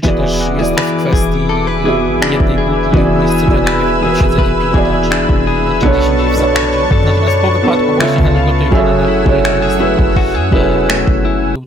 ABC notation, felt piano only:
X:1
M:4/4
L:1/16
Q:1/4=83
K:Emix
V:1 name="Felt piano"
[E,B,FGd]2 z [E,B,FGd]6 z [E,B,FGe]4- [E,B,FGe] z | [E,B,FGd]2 z [E,B,FGd]2 z [E,B,FG^AB]3 z [E,B,FGd]4- [E,B,FGd] z | [B,,B,DAc]2 z [B,,B,DAc]6 z [B,,B,DAB]2 [C,B,^EA=e]3 z | [F,CGAe]2 z [F,CGAc]2 z [F,CGAB]3 z [F,CGAB]4- [F,CGAB] z |]